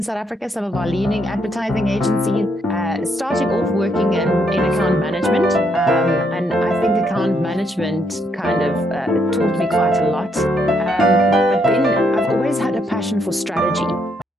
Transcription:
0.73 0.98 C2 medium
0.73 0.98 C3 soft
1.04 1.30 C2 medium
1.04 1.30 C3 medium
1.37 1.55 A3 soft
1.37 1.55 F4 soft
1.37 1.55 A4 soft
1.69 1.95 C2 medium
1.69 1.95 C3 medium
2.00 2.28 C3 medium
2.00 2.20 E4 soft
2.34 2.51 A#3 soft
2.34 2.52 E4 soft
2.34 2.52 A4 soft
2.64 2.92 G2 medium
2.97 3.15 A#3 soft
2.97 3.15 E4 soft
2.97 3.15 A4 soft
3.30 3.56 F2 medium
3.30 3.56 A3 soft
3.30 3.50 F4 medium
3.30 3.50 A4 medium
3.30 3.51 D5 medium
3.50 3.91 F4 soft
3.50 3.91 A4 soft
3.50 3.94 C5 medium
3.62 3.87 G2 medium
3.62 3.88 A#3 medium
3.94 4.19 F2 medium
3.94 4.20 A3 medium
3.94 4.14 C4 medium
3.94 4.14 F4 medium
3.94 4.15 A4 medium
4.15 4.26 A#4 medium
4.25 4.51 E2 medium
4.25 4.52 G3 medium
4.25 4.46 F4 medium
4.25 4.46 A4 medium
4.25 4.47 C5 medium
4.48 4.59 D5 medium
4.57 4.85 D2 medium
4.57 4.76 F#3 soft
4.57 4.78 F#4 medium
4.57 4.78 A4 medium
4.57 4.79 C5 medium
4.79 4.90 F#4 medium
4.79 5.10 A4 medium
4.79 5.11 D5 medium
4.90 5.08 A3 soft
4.90 5.08 C4 soft
4.90 5.09 F#4 soft
5.13 5.23 C5 medium
5.23 5.50 G2 medium
5.23 5.41 B3 soft
5.23 5.43 F4 medium
5.23 5.43 G4 medium
5.23 5.44 B4 medium
5.43 5.55 D5 medium
5.54 5.72 F3 soft
5.54 5.72 B3 soft
5.54 5.72 D4 medium
5.54 5.75 E5 medium
5.75 5.86 F5 medium
5.86 6.13 C3 medium
5.86 6.05 E4 soft
5.86 6.06 A#4 medium
5.86 6.07 C5 medium
5.86 6.07 E5 loud
6.08 6.51 D5 medium
6.18 6.36 E3 soft
6.18 6.36 A#3 soft
6.18 6.36 C4 soft
6.50 6.77 F2 medium
6.50 6.69 A3 soft
6.50 6.71 F4 medium
6.50 6.71 A4 medium
6.50 6.72 C5 medium
6.71 6.82 E5 medium
6.81 6.99 F3 soft
6.81 6.99 A3 soft
6.81 6.99 C4 soft
6.81 7.02 A4 medium
6.81 7.02 C5 medium
6.81 7.03 F5 medium
7.03 7.15 D5 medium
7.15 7.42 C3 medium
7.15 7.34 E4 soft
7.15 8.28 G4 soft
7.15 8.29 C5 soft
7.15 8.32 E5 medium
7.47 7.64 G3 soft
7.47 7.64 C4 soft
7.79 8.06 G2 soft
8.12 8.29 G3 soft
8.12 8.29 C4 soft
8.43 8.70 F2 medium
8.43 8.63 A3 soft
8.43 8.64 F4 medium
8.43 8.64 A4 medium
8.43 8.64 D5 medium
8.65 9.05 F4 soft
8.65 9.05 A4 soft
8.65 9.07 C5 medium
8.75 8.92 F3 soft
8.75 8.92 A3 soft
8.75 8.92 C4 soft
9.07 9.34 G2 medium
9.07 9.27 C4 soft
9.07 9.27 E4 medium
9.07 9.28 A4 medium
9.29 9.40 A#4 medium
9.40 9.58 E3 soft
9.40 9.57 G3 soft
9.40 9.58 C4 soft
9.40 9.60 E4 medium
9.40 9.60 G4 medium
9.40 9.60 C5 medium
9.60 9.71 E5 medium
9.71 9.98 F2 medium
9.71 9.90 A3 soft
9.71 9.91 A4 medium
9.71 9.91 C5 medium
9.71 9.92 F5 medium
9.92 10.35 E5 medium
10.03 10.21 F3 soft
10.03 10.21 A3 soft
10.03 10.21 C4 soft
10.35 10.62 D2 medium
10.35 10.54 F#3 soft
10.35 10.55 F#4 medium
10.35 10.55 A4 medium
10.35 10.56 C5 medium
10.57 10.68 D5 medium
10.67 10.85 F#3 soft
10.67 10.85 A3 soft
10.67 10.85 D4 soft
10.67 10.88 E5 medium
10.88 10.99 F#5 medium
10.99 11.26 G2 medium
10.99 11.18 B3 medium
10.99 11.19 B4 medium
10.99 11.18 D5 medium
10.99 11.20 F5 loud
11.20 11.31 D5 medium
11.32 11.49 G3 soft
11.32 11.49 B3 soft
11.32 11.49 D4 medium
11.32 11.52 B4 medium
11.32 11.51 D5 medium
11.32 11.52 G5 loud
11.53 11.63 F5 medium
11.64 11.91 C3 medium
11.64 11.82 E4 soft
11.64 11.84 A#4 medium
11.64 11.84 C5 medium
11.64 11.84 E5 loud
11.84 11.95 D5 medium
11.95 12.13 G3 soft
11.95 12.13 A#3 soft
11.95 12.13 D4 soft
11.95 12.15 E4 medium
11.95 12.16 G4 medium
11.95 12.16 C5 medium
12.17 12.28 E5 medium
12.27 12.54 C3 medium
12.27 12.59 E4 medium
12.27 13.21 G4 medium
12.27 13.24 C5 medium
12.60 12.77 G3 soft
12.60 12.78 C4 soft
12.60 12.78 E4 soft
12.92 13.19 G2 soft
13.25 13.42 G3 soft
13.25 13.43 C4 soft
13.25 13.43 E4 soft
13.56 13.83 F2 medium
13.56 13.75 A3 soft
13.56 13.76 D5 medium
13.56 13.77 D6 medium
13.76 14.18 C5 soft
13.76 14.18 A5 soft
13.76 14.20 C6 medium
13.87 14.05 A3 soft
13.87 14.05 C4 soft
13.87 14.05 F4 soft

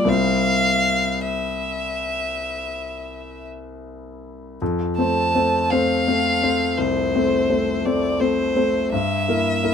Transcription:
0.00 0.06 G3 soft
0.00 0.12 F4 soft
0.00 0.10 D5 medium
0.00 0.12 D5 soft
0.05 4.54 C2 soft
0.05 4.55 G3 soft
0.05 4.56 C4 soft
0.05 4.56 C5 soft
0.05 1.23 F5 medium
1.21 3.48 E5 medium
4.62 4.97 F2 medium
4.97 5.31 A3 soft
4.97 5.31 C4 soft
4.97 5.32 C5 soft
4.97 5.72 A5 medium
5.35 5.68 A3 soft
5.35 5.68 C4 soft
5.35 5.68 C5 soft
5.70 6.04 A3 soft
5.70 6.04 C4 soft
5.70 6.04 C5 soft
5.70 6.79 F5 medium
6.08 6.39 A3 soft
6.08 6.39 C4 soft
6.08 6.40 C5 soft
6.43 6.75 A3 soft
6.43 6.75 C4 soft
6.43 6.76 C5 soft
6.78 7.13 C2 soft
6.78 7.87 C5 medium
7.14 7.46 A3 soft
7.14 7.47 C4 soft
7.14 7.47 C5 soft
7.50 7.81 A3 soft
7.50 7.82 C4 soft
7.50 7.82 C5 soft
7.85 8.17 A3 soft
7.85 8.17 C4 soft
7.85 8.17 C5 soft
7.85 8.22 D5 medium
8.20 8.52 A3 soft
8.20 8.52 C4 soft
8.20 8.91 C5 medium
8.20 8.53 C5 soft
8.56 8.89 A3 soft
8.56 8.89 C4 soft
8.56 8.89 C5 soft
8.92 9.27 G2 medium
8.92 9.73 E5 medium
9.28 9.60 A#3 soft
9.28 9.60 E4 soft
9.28 9.61 A#4 soft
9.63 9.73 A#3 soft
9.63 9.73 E4 soft
9.63 9.73 A#4 soft

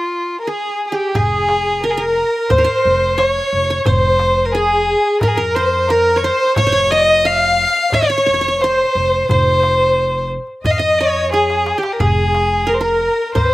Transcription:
0.00 0.40 F4 medium
0.00 0.43 F4 medium
0.40 0.47 A#4 soft
0.40 0.50 A#4 medium
0.47 1.14 G#4 medium
0.47 0.98 G#4 medium
0.47 0.86 G#4 medium
0.87 0.96 G#4 soft
0.92 1.21 G4 medium
0.92 1.17 G4 medium
1.15 2.21 F1 medium
1.15 1.79 G#4 medium
1.15 2.37 G#4 medium
1.15 1.86 G#4 medium
1.15 darbuka dum medium
1.49 darbuka tek medium
1.82 1.95 A#4 medium
1.82 1.97 A#4 medium
1.82 1.92 A#4 medium
1.82 darbuka ka soft
1.90 2.01 G#4 medium
1.97 2.47 A#4 medium
1.97 2.58 A#4 medium
1.97 2.53 A#4 medium
2.50 2.64 D#2 medium
2.50 2.64 C5 medium
2.50 3.19 C5 medium
2.50 darbuka dum medium
2.58 3.71 A#4 medium
2.64 3.24 C5 medium
2.85 3.38 F1 medium
3.18 3.70 C#5 medium
3.18 3.78 C#5 medium
3.18 3.86 C#5 medium
3.18 darbuka tek medium
3.53 3.79 F1 medium
3.70 3.92 C#5 medium
3.78 3.86 C#5 medium
3.85 4.92 F1 medium
3.85 4.47 C5 medium
3.85 4.92 C5 medium
3.85 4.54 C5 medium
3.85 darbuka dum loud
4.19 darbuka tek medium
4.45 4.53 A#4 medium
4.52 5.20 G#4 medium
4.52 5.21 G#4 medium
4.52 5.76 G#4 medium
5.20 6.28 F2 medium
5.20 5.29 A#4 medium
5.20 5.33 A#4 medium
5.20 5.37 A#4 medium
5.20 darbuka dum medium
5.27 5.37 G#4 medium
5.35 5.53 A#4 medium
5.35 5.56 A#4 medium
5.35 5.90 A#4 medium
5.55 5.89 C5 medium
5.55 5.91 C5 medium
5.55 6.22 C5 medium
5.88 6.23 A#4 medium
5.88 6.19 A#4 medium
5.88 7.03 A#4 medium
5.88 darbuka tek medium
6.16 6.30 C#5 medium
6.16 6.26 C#5 medium
6.23 6.57 C5 medium
6.23 6.63 C5 medium
6.23 6.56 C5 medium
6.56 7.64 F1 loud
6.56 6.90 C#5 medium
6.56 6.92 C#5 loud
6.56 6.72 C#5 medium
6.56 darbuka dum loud
6.67 6.78 C5 medium
6.72 7.75 C#5 medium
6.90 7.28 D#5 loud
6.90 7.25 D#5 medium
6.90 7.87 D#5 medium
6.90 darbuka tek medium
7.25 7.93 F5 medium
7.25 8.14 F5 medium
7.25 7.96 F5 loud
7.92 8.06 D#2 medium
7.92 8.57 C#5 medium
7.92 8.02 C#5 medium
7.92 8.63 C#5 medium
7.92 darbuka dum medium
8.02 8.09 C#5 medium
8.10 8.17 C#5 medium
8.18 8.26 C#5 medium
8.26 8.80 F1 medium
8.26 8.34 C#5 medium
8.34 8.41 C#5 medium
8.41 8.48 C#5 medium
8.48 8.70 C#5 medium
8.61 9.28 C5 medium
8.61 9.29 C5 medium
8.61 9.30 C5 medium
8.61 darbuka tek medium
8.95 9.22 F1 medium
9.29 10.35 F1 loud
9.29 10.27 C5 medium
9.29 10.36 C5 medium
9.29 darbuka dum medium
9.63 darbuka tek medium
10.31 darbuka ka soft
10.47 darbuka ka soft
10.64 11.71 F2 medium
10.64 11.28 D#5 medium
10.64 10.79 D#5 medium
10.64 10.72 D#5 medium
10.64 darbuka dum medium
10.71 10.79 F5 medium
10.78 11.00 D#5 medium
10.78 11.75 D#5 medium
10.98 11.32 C#5 medium
10.98 12.03 C#5 medium
11.32 11.79 G#4 medium
11.32 11.75 G#4 medium
11.32 11.84 G#4 medium
11.32 darbuka tek medium
11.50 darbuka ka medium
11.66 darbuka tek medium
11.78 12.06 G4 medium
11.78 11.94 G4 medium
11.78 12.00 G4 medium
11.83 darbuka ka medium
11.92 12.01 A#4 medium
12.00 13.06 F1 medium
12.00 12.70 G#4 medium
12.00 13.22 G#4 medium
12.00 12.68 G#4 medium
12.00 darbuka dum medium
12.35 darbuka tek medium
12.67 12.80 A#4 medium
12.67 12.75 A#4 medium
12.67 12.81 A#4 medium
12.74 12.83 C5 medium
12.81 13.54 A#4 medium
12.81 13.34 A#4 medium
12.81 13.32 A#4 medium
13.34 13.49 D#2 medium
13.34 13.54 C5 medium
13.34 darbuka dum medium

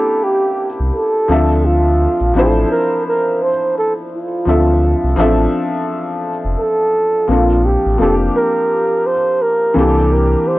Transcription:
0.00 1.31 A#3 medium
0.00 1.29 C4 medium
0.00 1.30 D4 medium
0.00 1.30 E4 medium
0.00 1.31 G4 medium
0.00 0.25 A4 loud
0.24 0.69 G4 loud
0.80 0.91 C2 medium
0.95 1.67 A4 loud
1.28 2.08 D2 loud
1.28 2.16 F3 medium
1.28 2.17 C4 medium
1.28 2.17 D4 medium
1.28 2.18 E5 medium
1.33 2.19 A4 medium
1.65 2.37 F4 medium
2.21 2.33 A#1 medium
2.34 2.65 A1 loud
2.34 3.46 F3 medium
2.34 3.47 C4 medium
2.34 3.48 D4 medium
2.34 3.48 E4 medium
2.34 2.70 A4 medium
2.39 3.49 C5 medium
2.71 3.03 A#4 loud
3.07 3.43 A#4 loud
3.42 3.76 C5 medium
3.78 3.93 A4 medium
4.12 5.49 F4 medium
4.45 4.95 D2 loud
4.45 5.05 F3 medium
4.45 5.05 C4 medium
4.45 5.06 D4 medium
4.45 5.06 E5 medium
4.50 5.07 A4 medium
5.04 5.15 C2 medium
5.16 5.47 A1 medium
5.16 6.29 F3 medium
5.16 6.29 C4 medium
5.16 6.30 D4 medium
5.16 6.30 E5 medium
5.21 6.31 A4 loud
6.45 6.56 F1 medium
6.59 7.31 A4 medium
7.27 7.77 A#1 loud
7.27 7.87 F3 medium
7.27 7.87 A#3 medium
7.27 7.88 C4 medium
7.27 7.89 D4 medium
7.27 7.66 F4 medium
7.33 7.89 A4 medium
7.65 7.99 G4 medium
7.86 7.97 A1 loud
7.98 8.30 F1 loud
7.98 9.11 F3 medium
7.98 9.11 A#3 medium
7.98 9.12 C4 medium
7.98 9.12 D4 medium
7.98 8.15 A4 loud
8.03 9.13 G4 medium
8.35 9.08 A#4 loud
9.06 9.43 C5 loud
9.42 9.79 A#4 loud
9.74 10.36 C2 medium
9.74 10.58 E3 medium
9.74 10.58 A#3 medium
9.74 10.58 C4 medium
9.74 10.58 D4 medium
9.74 10.14 A4 loud
9.79 10.58 G4 medium
10.13 10.49 A#4 loud
10.47 10.58 C5 loud

